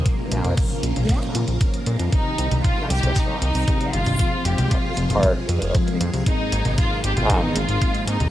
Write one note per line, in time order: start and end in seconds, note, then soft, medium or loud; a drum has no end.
0.00 2.09 A#3 medium
0.05 1.58 A#2 medium
0.05 2.10 C#3 medium
0.05 2.10 F3 medium
0.05 1.58 A#3 medium
0.05 1.58 C#4 medium
0.05 2.10 F4 medium
0.05 1.58 F4 medium
0.05 2.10 A#4 medium
0.05 1.58 A#4 medium
0.05 kick loud
0.05 closed hi-hat medium
0.32 0.42 A#1 loud
0.32 closed hi-hat medium
0.45 0.55 F2 medium
0.45 closed hi-hat soft
0.45 high conga medium
0.57 kick loud
0.57 closed hi-hat medium
0.83 0.94 A#1 medium
0.83 closed hi-hat medium
0.96 1.06 A#1 medium
0.96 closed hi-hat soft
0.96 high conga medium
1.09 kick loud
1.09 closed hi-hat medium
1.35 1.45 A#2 medium
1.35 closed hi-hat medium
1.48 1.58 A#1 medium
1.48 closed hi-hat soft
1.61 kick loud
1.61 closed hi-hat medium
1.74 closed hi-hat soft
1.86 1.97 A#2 medium
1.86 closed hi-hat medium
1.99 2.10 F2 medium
1.99 closed hi-hat soft
2.12 6.22 C3 medium
2.12 3.65 C3 medium
2.12 4.17 D#3 medium
2.12 4.17 G3 medium
2.12 3.65 C4 medium
2.12 4.17 D#4 medium
2.12 3.65 D#4 medium
2.12 2.61 D#4 medium
2.12 4.17 G4 medium
2.12 3.65 G4 medium
2.12 3.65 C5 medium
2.12 kick loud
2.12 closed hi-hat medium
2.38 2.49 C2 medium
2.38 closed hi-hat medium
2.51 2.62 C2 medium
2.51 closed hi-hat soft
2.51 high conga medium
2.64 2.90 F4 medium
2.64 kick loud
2.64 closed hi-hat medium
2.90 3.00 C2 medium
2.90 3.14 G4 medium
2.90 closed hi-hat medium
3.03 3.13 C2 medium
3.03 closed hi-hat soft
3.03 high conga medium
3.16 3.41 D#4 medium
3.16 kick loud
3.16 closed hi-hat medium
3.42 3.52 C2 medium
3.42 3.90 D#4 medium
3.42 closed hi-hat medium
3.55 3.65 C2 medium
3.55 closed hi-hat soft
3.68 4.16 C3 medium
3.68 4.16 C4 medium
3.68 4.16 D#4 medium
3.68 4.16 G4 medium
3.68 4.16 F5 loud
3.68 kick loud
3.68 closed hi-hat medium
3.81 closed hi-hat soft
3.93 4.04 G1 loud
3.93 4.46 F4 medium
3.93 closed hi-hat medium
4.06 4.17 G1 medium
4.06 closed hi-hat soft
4.06 high conga medium
4.19 6.24 F3 medium
4.19 5.72 F3 medium
4.19 8.29 G#3 medium
4.19 5.72 C4 medium
4.19 6.24 F4 medium
4.19 5.72 F4 medium
4.19 8.29 G#4 medium
4.19 5.72 G#4 medium
4.19 5.72 C5 medium
4.19 kick loud
4.19 closed hi-hat medium
4.45 4.55 F1 medium
4.45 4.71 G4 medium
4.45 closed hi-hat medium
4.58 4.68 C2 medium
4.58 closed hi-hat soft
4.58 high conga medium
4.71 5.23 F4 medium
4.71 kick loud
4.71 closed hi-hat medium
4.97 5.07 F1 medium
4.97 closed hi-hat medium
5.10 5.20 F1 medium
5.10 closed hi-hat soft
5.10 high conga medium
5.23 kick loud
5.23 closed hi-hat medium
5.49 5.59 F2 medium
5.49 closed hi-hat medium
5.62 5.72 F1 medium
5.62 closed hi-hat soft
5.75 6.23 F3 medium
5.75 6.23 C4 medium
5.75 6.23 F4 medium
5.75 6.23 G#4 medium
5.75 6.23 F5 medium
5.75 kick loud
5.75 closed hi-hat medium
5.88 closed hi-hat soft
6.00 6.11 F2 medium
6.00 closed hi-hat medium
6.13 6.24 C2 medium
6.13 closed hi-hat soft
6.26 7.79 G#2 medium
6.26 8.29 D#3 medium
6.26 8.29 A#3 medium
6.26 8.29 C4 medium
6.26 7.79 C4 medium
6.26 6.75 D#4 loud
6.26 7.79 D#4 medium
6.26 7.79 G#4 medium
6.26 7.79 A#4 medium
6.26 kick loud
6.26 closed hi-hat medium
6.52 6.62 G#1 medium
6.52 closed hi-hat medium
6.65 6.75 G#1 medium
6.65 closed hi-hat soft
6.65 high conga medium
6.78 7.04 F4 medium
6.78 kick loud
6.78 closed hi-hat medium
7.04 7.14 G#1 medium
7.04 7.16 G4 medium
7.04 closed hi-hat medium
7.17 7.27 G#1 medium
7.17 7.29 F4 loud
7.17 closed hi-hat medium
7.17 high conga medium
7.30 7.56 D#4 loud
7.30 kick loud
7.30 closed hi-hat medium
7.56 7.66 G#1 medium
7.56 8.08 F4 loud
7.56 closed hi-hat medium
7.69 7.79 G#1 medium
7.69 closed hi-hat soft
7.82 8.29 G#2 medium
7.82 8.29 C4 medium
7.82 8.29 D#4 medium
7.82 8.29 G#4 medium
7.82 8.29 D#5 loud
7.82 kick loud
7.82 closed hi-hat medium
7.95 closed hi-hat soft
8.07 8.18 G#2 medium
8.07 8.29 D#4 medium
8.07 closed hi-hat medium
8.20 8.29 D#2 medium
8.20 closed hi-hat soft
8.20 high conga medium